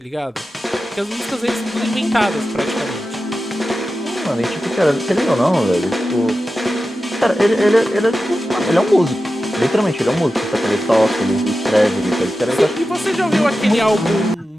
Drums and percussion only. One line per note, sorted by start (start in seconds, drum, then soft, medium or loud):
0.36 kick medium
0.36 open hi-hat medium
0.55 kick medium
0.55 open hi-hat medium
0.64 snare soft
0.73 snare loud
0.73 open hi-hat medium
0.83 snare soft
0.91 kick medium
0.91 open hi-hat medium
1.11 open hi-hat medium
1.20 snare soft
1.29 kick medium
1.29 open hi-hat medium
1.48 snare loud
1.48 open hi-hat medium
1.66 snare soft
1.66 open hi-hat medium
1.76 snare soft
1.85 open hi-hat medium
1.93 kick medium
2.02 open hi-hat medium
2.12 kick medium
2.21 snare loud
2.21 open hi-hat medium
2.31 snare soft
2.40 open hi-hat medium
2.49 closed hi-hat soft
2.58 snare medium
2.58 open hi-hat medium
2.67 snare medium
2.67 open hi-hat medium
2.76 snare medium
2.76 open hi-hat medium
2.86 snare soft
2.95 kick medium
2.95 open hi-hat medium
3.14 kick medium
3.14 open hi-hat medium
3.32 kick loud
3.32 open hi-hat medium
3.51 kick medium
3.51 open hi-hat medium
3.60 snare soft
3.69 snare loud
3.69 open hi-hat medium
3.79 snare soft
3.88 kick medium
3.88 open hi-hat medium
4.06 open hi-hat medium
4.16 snare soft
4.25 kick medium
4.25 open hi-hat medium
4.43 snare loud
4.43 open hi-hat medium
4.62 snare soft
4.62 open hi-hat medium
4.71 snare soft
4.81 open hi-hat medium
4.89 kick medium
5.00 open hi-hat medium
5.08 kick medium
5.17 snare loud
5.17 open hi-hat medium
5.27 snare soft
5.36 open hi-hat medium
5.45 closed hi-hat soft
5.53 open hi-hat medium
5.74 open hi-hat medium
5.83 kick medium
5.92 snare medium
5.92 open hi-hat medium
6.01 snare soft
6.10 kick medium
6.10 open hi-hat medium
6.29 kick loud
6.29 open hi-hat medium
6.47 kick medium
6.47 open hi-hat medium
6.56 snare soft
6.65 snare loud
6.65 open hi-hat medium
6.75 snare soft
6.84 kick medium
6.84 open hi-hat medium
7.03 open hi-hat medium
7.12 snare soft
7.21 kick medium
7.21 open hi-hat medium
7.40 snare loud
7.40 open hi-hat medium
7.57 snare soft
7.57 open hi-hat medium
7.68 snare soft
7.76 open hi-hat medium
7.86 kick medium
7.95 open hi-hat medium
8.04 kick medium
8.13 snare loud
8.13 open hi-hat medium
8.23 snare soft
8.32 open hi-hat medium
8.41 closed hi-hat soft
8.50 snare loud
8.50 open hi-hat medium
8.60 snare medium
8.60 open hi-hat medium
8.69 snare loud
8.69 open hi-hat medium
8.78 snare soft
8.88 kick medium
8.88 open hi-hat medium
9.06 kick medium
9.06 open hi-hat medium
9.25 kick loud
9.25 open hi-hat medium
9.43 kick medium
9.43 open hi-hat medium
9.53 snare soft
9.61 snare loud
9.61 open hi-hat medium
9.72 snare soft
9.80 kick medium
9.80 open hi-hat medium
9.98 open hi-hat medium
10.08 snare soft
10.17 kick medium
10.17 open hi-hat medium
10.35 snare loud
10.35 open hi-hat medium
10.55 snare medium
10.55 open hi-hat medium
10.63 snare medium
10.63 open hi-hat medium
10.68 snare medium
10.68 open hi-hat medium
10.73 open hi-hat medium
10.82 kick loud
10.92 snare loud
10.92 open hi-hat medium
11.00 snare medium
11.00 open hi-hat medium
11.05 snare medium
11.05 open hi-hat medium
11.10 snare loud
11.10 open hi-hat medium
11.19 snare medium
11.28 open hi-hat medium
11.38 closed hi-hat soft
11.46 open hi-hat medium
11.65 snare loud
11.65 open hi-hat medium
11.74 snare medium
11.74 open hi-hat medium
11.84 snare medium
11.84 open hi-hat medium
12.02 snare soft
12.02 open hi-hat medium
12.12 snare loud
12.12 open hi-hat medium
12.21 kick loud
12.21 open hi-hat medium
12.40 kick medium
12.40 open hi-hat medium
12.49 snare soft
12.58 snare loud
12.58 open hi-hat medium
12.68 snare soft
12.76 kick medium
12.76 open hi-hat medium
12.95 open hi-hat medium
13.04 snare soft
13.14 kick medium
13.14 open hi-hat medium
13.32 snare loud
13.32 open hi-hat medium
13.50 snare soft
13.50 open hi-hat medium
13.60 snare soft
13.70 open hi-hat medium
13.79 kick loud
13.88 open hi-hat medium
13.97 kick medium
14.05 snare loud
14.05 open hi-hat medium
14.16 snare soft
14.24 open hi-hat medium